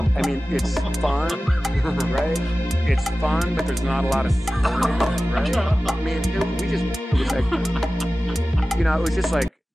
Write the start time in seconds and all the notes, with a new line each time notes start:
Already playing: A#3 F4 C5
0.06 A#1, kick
0.24 closed hi-hat, low woodblock
0.59 A#1, closed hi-hat
0.77 A#1, snare
0.94 closed hi-hat
1.30 closed hi-hat
1.47 A#1, kick
1.65 closed hi-hat, low woodblock
1.74 kick
2.00 closed hi-hat
2.18 snare, low woodblock
2.36 closed hi-hat
2.71 D#2, closed hi-hat
2.88 A#1, kick
2.98 low woodblock
3.06 closed hi-hat, low woodblock
3.41 A#1, closed hi-hat
3.59 A#1, snare
3.68 closed hi-hat
3.77 closed hi-hat
4.12 C2, closed hi-hat
4.30 A#1 A#4, kick
4.47 closed hi-hat, low woodblock
4.56 kick
4.83 closed hi-hat
5.00 snare, low woodblock
5.03 snare
5.06 snare
5.18 closed hi-hat
5.53 D#2, closed hi-hat
5.71 A#1, kick
5.88 closed hi-hat, low woodblock
6.24 A#1, closed hi-hat
6.41 A#1, snare
6.59 closed hi-hat
6.94 closed hi-hat
7.12 A#1, kick
7.30 closed hi-hat, low woodblock
7.38 kick
7.65 closed hi-hat
7.83 snare, low woodblock
8.00 closed hi-hat
8.36 D#2, closed hi-hat
8.53 A#1, kick
8.62 low woodblock
8.71 closed hi-hat, low woodblock
8.80 kick
9.06 A#1, closed hi-hat
9.24 A#1, snare
9.33 closed hi-hat
9.42 closed hi-hat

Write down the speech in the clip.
I mean, it's fun, right? It's fun, but there's not a lot of sport in it, right? I mean, it, we just it was like, you know, it was just like